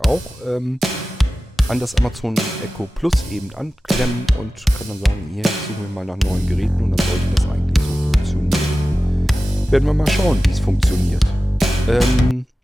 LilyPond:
<<
  \new Staff \with { instrumentName = "Fingered electric bass" } { \clef bass \time 4/4 \key d \dorian \tempo 4 = 78 r1 | r1 | f,,8 f,,8 f,,8 f,,8 d,8 f,,8 d,8 f,,8 | g,,8 g,,8 g,,8 g,,8 f,,8 g,,8 f,,8 g,,8 | }
  \new DrumStaff \with { instrumentName = "Drums" } \drummode { \time 4/4 <hho bd>4 <hho sn>8 bd8 <hho bd>8 bd8 <hho sn>4 | <hho bd>4 <hho sn>8 bd8 <hho bd>8 bd8 <hho sn>4 | <hho bd>4 <hho sn>8 bd8 <hho bd>8 bd8 <hho sn>4 | <hho bd>4 <hho sn>8 bd8 <hho bd>8 bd8 <hho sn>8 sn16 tomfh16 | }
>>